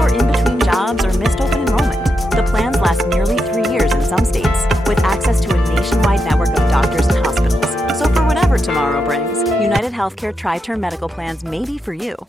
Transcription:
Already playing: sub bass A#1, tine electric piano A#3 F4 A4 D5
0.08 soft synth lead F5, shaker
0.19 sub bass A1, cross-stick, low conga, shaker
0.34 clean electric guitar A4 C5, shaker
0.46 cross-stick, low conga, shaker
0.61 sub bass A#1, clean electric guitar A#4 D5, cross-stick, low bongo, shaker
0.72 clean electric guitar F4 A#4, cross-stick, high bongo, shaker
0.87 shaker
0.99 sub bass E1, clean electric guitar E4 G4, high bongo, shaker
1.13 high bongo, shaker
1.24 sub bass F1, tine electric piano F3 F4 G#4 E5, clean electric guitar A4 D5, kick, low conga, shaker
1.32 tine electric piano A4
1.41 shaker
1.52 clean electric guitar C5 E5, low bongo, shaker
1.67 sub bass F1, cross-stick, low bongo, shaker
1.78 clean electric guitar A4 D5, soft synth lead G5, kick, high bongo, shaker
1.92 shaker
2.05 sub bass E1, kick, low bongo, shaker
2.21 shaker
2.30 sub bass F1, tine electric piano F3 F4 A4 F5, soft synth lead F5, cross-stick, low conga, shaker
2.47 shaker
2.58 clean electric guitar A4 C5, cross-stick, low conga, shaker
2.73 sub bass A1, cross-stick, low bongo, shaker
2.85 soft synth lead C5, kick, cross-stick, high bongo, shaker
3.00 clean electric guitar F4 A4, shaker
3.12 sub bass E1, clean electric guitar C5 E5, high bongo, shaker
3.26 soft synth lead D5, shaker
3.37 tine electric piano F3 F4 A4 C5, clean electric guitar A4 D5, soft synth lead E5, low conga, shaker
3.53 shaker
3.64 clean electric guitar C5 E5, low bongo, shaker
3.79 sub bass F1, soft synth lead F5, cross-stick, low bongo, shaker
3.90 clean electric guitar A4 C5, high bongo, shaker
4.05 shaker
4.18 sub bass F1, clean electric guitar F4 A4, kick, low bongo, shaker
4.33 shaker
4.43 sub bass E1, tine electric piano F3 F4 A4 E5, kick, cross-stick, low conga, shaker
4.59 shaker
4.71 clean electric guitar A4 C5, kick, cross-stick, low conga, shaker
4.85 sub bass F1, cross-stick, low bongo, shaker
4.97 kick, cross-stick, high bongo, shaker
5.12 clean electric guitar F4 A4, shaker
5.24 sub bass A1, clean electric guitar A4 C5, high bongo, shaker
5.38 shaker
5.49 sub bass A#1, tine electric piano A#3 F4 A4 C#5, clean electric guitar A#4 D5, kick, swell, low conga, shaker
5.58 tine electric piano D5
5.66 shaker
5.76 clean electric guitar D5 F5, low bongo, shaker
5.91 sub bass A#1, cross-stick, low bongo, shaker
5.98 soft synth lead A5
6.03 clean electric guitar A#4 D5, soft synth lead G5, kick, high bongo, shaker
6.17 shaker
6.30 sub bass A1, kick, low bongo, shaker
6.45 shaker
6.55 sub bass A#1, tine electric piano A#3 F4 A4 D5, soft synth lead F5, cross-stick, low conga, shaker
6.72 shaker
6.83 clean electric guitar A4 C5, cross-stick, low conga, shaker
6.98 sub bass C2, cross-stick, low bongo, shaker
7.10 soft synth lead C5, kick, cross-stick, high bongo, shaker
7.24 clean electric guitar G4 A#4, shaker
7.36 sub bass A1, clean electric guitar D5 F5, high bongo, shaker
7.50 soft synth lead D5, shaker
7.62 tine electric piano A#3 F4 A4 D5, clean electric guitar A#4 D5, soft synth lead G5, cross-stick, low conga, shaker
7.78 shaker
7.89 clean electric guitar D5 F5, low bongo, shaker
8.04 sub bass A#1, soft synth lead F5, cross-stick, low bongo, shaker
8.15 clean electric guitar A4 C5, high bongo, shaker
8.29 shaker
8.43 sub bass A#1, clean electric guitar G4 A#4, kick, low bongo, shaker
8.58 shaker
8.68 tine electric piano A#3 F4 A4 F5
9.50 soft synth lead E5
9.74 sub bass F1, tine electric piano F3 F4 A4, clean electric guitar C5, kick, downlifter, low conga, shaker

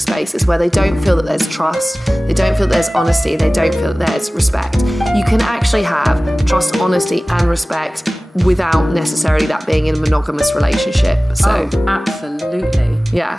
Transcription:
0.07 snare, closed hi-hat
0.39 kick, closed hi-hat
0.73 upright bass C2, upright piano D#3 F3 A#3 D4, kick, closed hi-hat
1.06 kick, closed hi-hat
1.40 snare, closed hi-hat
1.73 upright piano C5, closed hi-hat
1.95 upright bass A#1, closed hi-hat
2.06 upright bass A1, upright piano G3 A#3 C#4 C#5, kick, closed hi-hat
2.39 upright piano D#5, closed hi-hat
2.73 upright piano E5, snare, closed hi-hat
2.96 upright piano F#5
3.05 upright bass C#2, upright piano E5, kick, snare, open hi-hat
3.39 upright bass D2, upright piano F3 G#3 C4 D5, kick, closed hi-hat
3.62 upright piano C5
3.72 upright piano A#4, closed hi-hat
4.07 upright piano G#4, snare, closed hi-hat
4.39 upright bass C2, kick, closed hi-hat
4.62 closed hi-hat
4.73 upright bass G1, upright piano F3 G#3 B3, kick, closed hi-hat
5.00 upright piano G5
5.06 upright bass B1, upright piano F5, closed hi-hat
5.27 kick
5.39 snare, closed hi-hat
5.62 kick
5.72 upright piano D5, open hi-hat
6.05 upright bass C2, upright piano D#3 F3 A#3 D4 D#5, kick, closed hi-hat
6.27 upright piano D5
6.39 kick, closed hi-hat
6.50 upright piano C5
6.73 upright piano A#4, snare, closed hi-hat
6.95 upright piano G4
7.06 closed hi-hat
7.27 upright bass A#1, closed hi-hat
7.39 kick, closed hi-hat
7.72 closed hi-hat
8.06 snare, closed hi-hat
8.39 upright bass G1, kick, snare, open hi-hat
8.72 upright piano D#3 F3 A#3 D4, kick, closed hi-hat
9.05 closed hi-hat
9.28 kick
9.39 snare, closed hi-hat
9.61 closed hi-hat
9.72 upright bass A#1, kick, closed hi-hat
9.95 closed hi-hat
10.06 kick, closed hi-hat
10.39 upright bass C2, upright piano D5, closed hi-hat
10.60 kick
10.72 snare, closed hi-hat
10.77 upright piano C5
10.95 upright bass A#1, upright piano D5, kick
11.05 upright bass A#1, closed hi-hat
11.39 upright bass C2, kick, closed hi-hat
11.72 upright piano G3 C4 F4 A#4, kick, closed hi-hat
12.06 upright piano D#5 G5, snare, closed hi-hat
12.39 upright piano C5 D#5, closed hi-hat
12.61 upright bass A#1, upright piano C5
12.73 upright bass A1, kick, closed hi-hat
13.06 closed hi-hat

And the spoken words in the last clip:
space, is where they don't feel that there's trust, they don't feel that there's honesty, and they don't feel that there's respect. You can actually have trust, honesty, and respect without necessarily that being in a monogamous relationship. So oh, absolutely. Yeah.